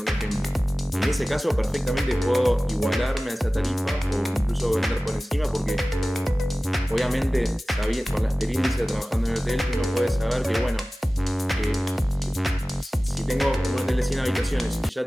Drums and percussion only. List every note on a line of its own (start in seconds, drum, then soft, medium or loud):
0.07 kick loud
0.07 clap loud
0.07 shaker medium
0.21 finger snap medium
0.21 closed hi-hat medium
0.21 shaker soft
0.31 open hi-hat loud
0.45 finger snap medium
0.45 closed hi-hat medium
0.45 shaker medium
0.55 kick loud
0.55 shaker medium
0.68 closed hi-hat soft
0.68 shaker soft
0.79 open hi-hat loud
0.92 closed hi-hat medium
0.92 shaker medium
1.03 kick loud
1.03 clap loud
1.03 shaker medium
1.16 closed hi-hat soft
1.16 shaker soft
1.27 open hi-hat loud
1.40 closed hi-hat medium
1.40 shaker medium
1.50 kick loud
1.50 shaker medium
1.64 open hi-hat medium
1.64 shaker soft
1.74 open hi-hat loud
1.87 closed hi-hat medium
1.87 shaker medium
1.98 kick loud
1.98 clap loud
1.98 shaker medium
2.11 finger snap medium
2.11 closed hi-hat medium
2.11 shaker soft
2.22 open hi-hat loud
2.34 finger snap medium
2.34 closed hi-hat medium
2.34 shaker medium
2.45 kick loud
2.45 shaker medium
2.59 closed hi-hat soft
2.59 shaker soft
2.69 open hi-hat loud
2.82 closed hi-hat medium
2.82 shaker medium
2.93 kick loud
2.93 clap loud
2.93 shaker medium
3.06 closed hi-hat soft
3.06 shaker soft
3.17 finger snap medium
3.17 open hi-hat loud
3.30 closed hi-hat medium
3.30 shaker medium
3.40 kick loud
3.40 shaker medium
3.53 closed hi-hat medium
3.53 shaker soft
3.65 open hi-hat loud
3.78 closed hi-hat medium
3.78 shaker medium
3.88 kick loud
3.88 clap loud
3.88 shaker medium
4.02 finger snap medium
4.02 closed hi-hat medium
4.02 shaker soft
4.12 open hi-hat loud
4.25 finger snap medium
4.25 closed hi-hat medium
4.25 shaker medium
4.36 kick loud
4.36 shaker medium
4.49 closed hi-hat soft
4.49 shaker soft
4.60 open hi-hat loud
4.73 closed hi-hat medium
4.73 shaker medium
4.83 kick loud
4.83 clap loud
4.83 shaker medium
4.96 closed hi-hat soft
4.96 shaker soft
5.07 open hi-hat loud
5.20 closed hi-hat medium
5.20 shaker medium
5.31 kick loud
5.31 shaker medium
5.44 open hi-hat medium
5.44 shaker soft
5.55 open hi-hat loud
5.68 closed hi-hat medium
5.68 shaker medium
5.79 kick loud
5.79 clap loud
5.79 shaker medium
5.92 finger snap medium
5.92 closed hi-hat medium
5.92 shaker soft
6.03 open hi-hat loud
6.16 finger snap medium
6.16 closed hi-hat medium
6.16 shaker medium
6.26 kick loud
6.26 shaker medium
6.40 closed hi-hat soft
6.40 shaker soft
6.50 open hi-hat loud
6.63 closed hi-hat medium
6.63 shaker medium
6.74 kick loud
6.74 clap loud
6.74 shaker medium
6.87 closed hi-hat soft
6.87 shaker soft
6.98 finger snap medium
6.98 open hi-hat loud
7.11 closed hi-hat medium
7.11 shaker medium
7.22 kick loud
7.22 shaker medium
7.35 closed hi-hat medium
7.35 shaker soft
7.46 open hi-hat loud
7.59 closed hi-hat medium
7.59 shaker medium
7.69 kick loud
7.69 clap loud
7.69 shaker medium
7.83 finger snap medium
7.83 closed hi-hat medium
7.83 shaker soft
7.93 open hi-hat loud
8.06 finger snap medium
8.06 closed hi-hat medium
8.06 shaker medium
8.17 kick loud
8.17 shaker medium
8.30 closed hi-hat soft
8.30 shaker soft
8.41 open hi-hat loud
8.41 ride medium
8.54 closed hi-hat medium
8.54 shaker medium
8.64 kick loud
8.64 clap loud
8.64 shaker medium
8.77 closed hi-hat soft
8.77 shaker soft
8.88 open hi-hat loud
8.88 ride medium
9.02 closed hi-hat medium
9.02 shaker medium
9.12 kick loud
9.12 shaker medium
9.25 open hi-hat medium
9.25 shaker soft
9.36 open hi-hat loud
9.36 ride medium
9.49 closed hi-hat medium
9.49 shaker medium
9.60 kick loud
9.60 clap loud
9.60 shaker medium
9.73 finger snap medium
9.73 closed hi-hat medium
9.73 shaker soft
9.84 open hi-hat loud
9.84 ride medium
9.97 finger snap medium
9.97 closed hi-hat medium
9.97 shaker medium
10.07 kick loud
10.07 shaker medium
10.21 closed hi-hat soft
10.21 shaker soft
10.31 open hi-hat loud
10.31 ride medium
10.45 closed hi-hat medium
10.45 shaker medium
10.54 kick loud
10.54 clap loud
10.54 shaker medium
10.68 closed hi-hat soft
10.68 shaker soft
10.79 finger snap medium
10.79 open hi-hat loud
10.79 ride medium
10.92 closed hi-hat medium
10.92 shaker medium
11.02 kick loud
11.02 shaker medium
11.16 closed hi-hat medium
11.16 shaker soft
11.27 open hi-hat loud
11.27 ride medium
11.40 closed hi-hat medium
11.40 shaker medium
11.50 kick loud
11.50 clap loud
11.50 shaker medium
11.64 finger snap medium
11.64 closed hi-hat medium
11.64 shaker soft
11.74 open hi-hat loud
11.74 ride medium
11.87 finger snap medium
11.87 closed hi-hat medium
11.87 shaker medium
11.98 kick loud
11.98 shaker medium
12.11 closed hi-hat soft
12.11 shaker soft
12.22 open hi-hat loud
12.22 ride medium
12.34 closed hi-hat medium
12.34 shaker medium
12.45 kick loud
12.45 clap loud
12.45 shaker medium
12.59 closed hi-hat soft
12.59 shaker soft
12.69 open hi-hat loud
12.69 ride medium
12.83 closed hi-hat medium
12.83 shaker medium
12.93 kick loud
12.93 shaker medium
13.06 open hi-hat medium
13.06 shaker soft
13.17 open hi-hat loud
13.17 ride medium
13.30 closed hi-hat medium
13.30 shaker medium
13.41 kick loud
13.41 clap loud
13.41 shaker medium
13.53 finger snap medium
13.53 closed hi-hat medium
13.53 shaker soft
13.65 open hi-hat loud
13.65 ride medium
13.78 finger snap medium
13.78 closed hi-hat medium
13.78 shaker medium
13.88 kick loud
13.88 shaker medium
14.02 closed hi-hat soft
14.02 shaker soft
14.12 open hi-hat loud
14.12 ride medium
14.25 closed hi-hat medium
14.25 shaker medium
14.35 kick loud
14.35 clap loud
14.35 shaker medium
14.49 closed hi-hat soft
14.49 shaker soft
14.60 finger snap medium
14.60 open hi-hat loud
14.60 ride medium
14.73 closed hi-hat medium
14.73 shaker medium
14.84 kick loud
14.84 snare medium
14.84 shaker medium